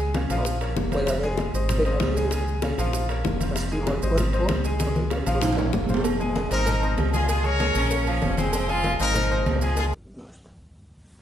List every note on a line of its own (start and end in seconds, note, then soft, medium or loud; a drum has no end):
0.00 0.24 C#2 medium
0.00 maracas soft
0.14 0.27 C#4 medium
0.14 0.28 C#5 medium
0.14 0.28 F5 medium
0.14 high bongo medium
0.14 high conga loud
0.14 high timbale medium
0.14 low timbale medium
0.14 maracas soft
0.30 0.73 A#1 medium
0.30 0.56 F3 medium
0.30 0.56 F4 loud
0.30 0.56 F5 loud
0.30 high bongo soft
0.30 high conga soft
0.30 high timbale medium
0.30 maracas medium
0.45 high bongo medium
0.45 high conga soft
0.45 maracas medium
0.61 0.87 A#3 medium
0.61 0.87 A#4 medium
0.61 0.87 C#5 medium
0.61 high bongo soft
0.61 high conga soft
0.61 high timbale medium
0.61 maracas soft
0.76 1.48 F1 medium
0.76 high bongo medium
0.76 low bongo medium
0.76 high conga medium
0.76 low timbale medium
0.76 maracas soft
0.92 1.18 C4 medium
0.92 1.18 C5 medium
0.92 1.18 F5 medium
0.92 high bongo soft
0.92 high conga medium
0.92 high timbale medium
0.92 maracas medium
1.07 high bongo medium
1.07 high conga soft
1.07 high timbale medium
1.07 maracas medium
1.23 1.49 G#3 medium
1.23 1.49 G#4 medium
1.23 1.49 G#5 medium
1.23 high conga soft
1.23 maracas soft
1.38 high bongo medium
1.38 high conga medium
1.38 high timbale medium
1.38 low timbale medium
1.38 maracas soft
1.54 1.97 G#1 loud
1.54 1.80 C4 medium
1.54 1.80 C5 medium
1.54 1.80 D#5 medium
1.54 high conga soft
1.54 maracas medium
1.69 high bongo medium
1.69 high conga soft
1.69 low conga medium
1.69 high timbale medium
1.69 maracas medium
1.85 2.11 C4 medium
1.85 2.11 C5 medium
1.85 2.11 D#5 medium
1.85 high conga soft
1.85 high timbale medium
1.85 maracas soft
2.00 2.73 C#2 medium
2.00 high bongo medium
2.00 low bongo medium
2.00 high conga medium
2.00 high timbale loud
2.00 low timbale loud
2.00 maracas soft
2.16 2.29 G#3 medium
2.16 2.29 G#4 medium
2.16 2.29 G#5 medium
2.16 maracas medium
2.31 2.58 G#3 medium
2.31 2.58 G#4 medium
2.31 2.58 G#5 medium
2.31 high bongo medium
2.31 high conga soft
2.31 high timbale medium
2.31 maracas medium
2.48 high conga soft
2.48 maracas soft
2.62 2.75 C#4 medium
2.62 2.76 C#5 medium
2.62 2.76 F5 medium
2.62 high bongo medium
2.62 high conga loud
2.62 high timbale medium
2.62 low timbale medium
2.62 maracas soft
2.78 3.21 A#1 loud
2.78 3.04 F3 loud
2.78 3.04 F4 loud
2.78 3.04 F5 loud
2.78 high bongo soft
2.78 high conga soft
2.78 high timbale medium
2.78 maracas medium
2.93 high bongo medium
2.93 high conga soft
2.93 maracas medium
3.09 3.35 A#3 medium
3.09 3.35 A#4 medium
3.09 3.36 C#5 medium
3.09 high bongo soft
3.09 high conga soft
3.09 high timbale medium
3.09 maracas soft
3.25 3.97 F1 medium
3.25 high bongo medium
3.25 low bongo medium
3.25 high conga medium
3.25 low timbale medium
3.25 maracas soft
3.40 3.66 C4 medium
3.40 3.66 C5 medium
3.40 3.66 F5 medium
3.40 high bongo soft
3.40 high conga medium
3.40 high timbale medium
3.40 maracas medium
3.56 high bongo medium
3.56 high conga soft
3.56 high timbale medium
3.56 maracas medium
3.71 3.97 G#3 medium
3.71 3.97 G#4 medium
3.71 3.97 G#5 medium
3.71 high conga soft
3.71 maracas soft
3.87 high bongo medium
3.87 high conga loud
3.87 high timbale medium
3.87 low timbale medium
3.87 maracas soft
4.02 4.46 G#1 loud
4.02 4.28 C4 medium
4.02 4.28 C5 medium
4.02 4.29 D#5 medium
4.02 high conga soft
4.02 maracas medium
4.18 high bongo medium
4.18 high conga soft
4.18 low conga medium
4.18 high timbale loud
4.18 maracas medium
4.33 4.59 C4 medium
4.33 4.59 C5 medium
4.33 4.59 D#5 medium
4.33 high conga soft
4.33 high timbale medium
4.33 maracas soft
4.49 5.21 C#2 medium
4.49 high bongo medium
4.49 low bongo medium
4.49 high conga medium
4.49 high timbale loud
4.49 low timbale medium
4.49 maracas soft
4.64 4.77 G#3 medium
4.64 4.78 G#4 medium
4.64 4.78 G#5 medium
4.64 maracas medium
4.80 5.06 G#3 medium
4.80 5.06 G#4 medium
4.80 5.06 G#5 medium
4.80 high bongo medium
4.80 high conga loud
4.80 high timbale medium
4.80 maracas loud
4.95 high conga loud
4.95 maracas soft
5.10 5.24 C#4 medium
5.10 5.24 C#5 medium
5.10 5.25 F5 medium
5.10 high bongo medium
5.10 high timbale medium
5.10 low timbale medium
5.10 maracas soft
5.26 5.70 A#1 medium
5.26 5.52 F3 loud
5.26 5.52 F4 loud
5.26 5.53 F5 loud
5.26 high bongo soft
5.26 high conga medium
5.26 high timbale medium
5.26 maracas medium
5.42 high bongo medium
5.42 low conga loud
5.42 high timbale loud
5.42 maracas loud
5.53 high timbale medium
5.57 5.83 A#3 medium
5.57 5.83 A#4 medium
5.57 5.84 C#5 medium
5.57 high bongo soft
5.57 low conga loud
5.57 maracas soft
5.63 high timbale medium
5.73 6.46 F1 medium
5.73 high bongo medium
5.73 low bongo medium
5.73 low conga medium
5.73 maracas soft
5.84 low timbale medium
5.89 6.02 C4 medium
5.89 6.02 C5 medium
5.89 6.02 F5 medium
5.89 high bongo soft
5.89 low conga loud
5.89 maracas medium
5.94 low timbale loud
6.04 cowbell loud
6.04 high conga soft
6.04 low agogo loud
6.04 maracas medium
6.20 6.46 G#3 loud
6.20 6.46 G#4 medium
6.20 6.46 G#5 medium
6.20 high conga soft
6.20 maracas soft
6.35 cowbell medium
6.35 high conga loud
6.35 low timbale medium
6.35 low agogo medium
6.35 maracas soft
6.51 6.94 G#1 medium
6.51 6.64 C4 loud
6.51 6.95 D#4 medium
6.51 6.95 A#4 loud
6.51 6.64 C5 medium
6.51 6.64 D#5 medium
6.51 cowbell medium
6.51 high conga soft
6.51 low agogo medium
6.51 maracas medium
6.66 6.80 C4 medium
6.66 6.80 C5 medium
6.66 6.80 D#5 medium
6.66 cowbell loud
6.66 high conga soft
6.66 low conga medium
6.66 low agogo loud
6.66 maracas medium
6.82 7.08 C4 medium
6.82 7.08 C5 medium
6.82 7.08 D#5 medium
6.82 high conga soft
6.82 maracas soft
6.98 7.70 C#2 medium
6.98 cowbell medium
6.98 high conga loud
6.98 low timbale loud
6.98 low agogo loud
6.98 maracas soft
7.12 7.26 G#3 medium
7.12 7.28 F4 medium
7.12 7.27 G#4 loud
7.12 7.27 G#4 medium
7.12 7.27 G#5 medium
7.12 high conga medium
7.12 low agogo loud
7.12 maracas medium
7.28 7.54 G#3 loud
7.28 7.44 F4 medium
7.28 7.43 G#4 loud
7.28 7.55 G#4 medium
7.28 7.55 G#5 medium
7.28 cowbell loud
7.28 high conga soft
7.28 maracas loud
7.44 8.07 A#4 medium
7.44 8.06 C#5 loud
7.44 high conga soft
7.44 low agogo medium
7.44 maracas soft
7.60 7.85 G#3 medium
7.60 7.86 G#4 medium
7.60 7.86 G#5 medium
7.60 cowbell medium
7.60 high conga loud
7.60 low timbale medium
7.60 low agogo loud
7.60 maracas soft
7.75 8.19 A#1 loud
7.75 8.34 C#4 loud
7.75 cowbell medium
7.75 high conga soft
7.75 low agogo medium
7.75 maracas medium
7.91 8.04 A#3 medium
7.91 8.04 A#4 medium
7.91 8.04 C#5 medium
7.91 cowbell loud
7.91 high conga soft
7.91 low agogo medium
7.91 maracas medium
8.07 8.33 F3 loud
8.07 8.33 F4 loud
8.07 8.33 F5 medium
8.07 high conga soft
8.07 low agogo loud
8.07 maracas soft
8.22 8.94 F1 medium
8.22 cowbell medium
8.22 high conga medium
8.22 low timbale medium
8.22 maracas soft
8.37 8.63 G#3 medium
8.37 8.52 C4 loud
8.37 8.64 G#4 medium
8.37 8.64 G#5 medium
8.37 cowbell medium
8.37 high conga medium
8.37 low agogo medium
8.37 maracas medium
8.53 8.68 C4 loud
8.53 cowbell loud
8.53 high conga soft
8.53 low agogo loud
8.53 maracas loud
8.68 8.94 G#3 medium
8.68 8.92 F4 loud
8.68 8.94 G#4 loud
8.68 8.94 G#5 loud
8.68 high conga soft
8.68 maracas soft
8.84 cowbell medium
8.84 high conga loud
8.84 low timbale medium
8.84 low agogo medium
8.84 maracas soft
8.99 9.43 G#1 loud
8.99 9.13 C4 medium
8.99 9.43 D#4 medium
8.99 9.43 A#4 loud
8.99 9.13 C5 medium
8.99 9.13 D#5 loud
8.99 cowbell medium
8.99 high conga soft
8.99 low agogo medium
8.99 maracas medium
9.15 9.28 C4 medium
9.15 9.28 C5 medium
9.15 9.28 D#5 medium
9.15 cowbell loud
9.15 high conga soft
9.15 low conga loud
9.15 low agogo loud
9.15 maracas medium
9.31 9.56 C4 medium
9.31 9.56 C5 medium
9.31 9.57 D#5 medium
9.31 high conga soft
9.31 maracas soft
9.46 9.95 C#2 medium
9.46 cowbell medium
9.46 high conga medium
9.46 low timbale medium
9.46 low agogo loud
9.46 maracas soft
9.61 9.75 G#3 medium
9.61 9.77 F4 medium
9.61 9.75 G#4 loud
9.61 9.76 G#4 medium
9.61 9.75 G#5 medium
9.61 low agogo loud
9.61 maracas medium
9.77 9.95 G#3 medium
9.77 9.85 F4 medium
9.77 9.95 G#4 medium
9.77 9.84 G#4 medium
9.77 9.95 G#5 medium
9.77 cowbell medium
9.77 high conga soft
9.77 maracas medium